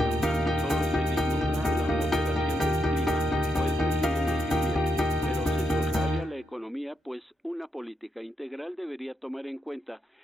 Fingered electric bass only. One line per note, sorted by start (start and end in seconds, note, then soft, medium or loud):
0.00 0.19 D#2 loud
0.23 0.62 D#2 loud
0.71 0.90 D#2 medium
0.95 1.14 D#2 loud
1.19 1.38 D#2 medium
1.42 1.61 D2 medium
1.66 1.85 D#2 loud
1.90 2.09 D#2 loud
2.14 2.52 D#2 loud
2.61 2.80 D#2 loud
2.84 3.04 D#2 loud
3.08 3.28 D#2 loud
3.32 3.51 D2 medium
3.56 3.75 D#2 loud
3.80 3.99 D#2 loud
4.03 4.42 D#2 loud
4.51 4.70 D#2 loud
4.75 4.94 D#2 loud
4.98 5.17 D#2 loud
5.22 5.41 D2 medium
5.46 5.65 D#2 loud
5.70 5.89 D#2 loud
5.94 6.16 D#2 loud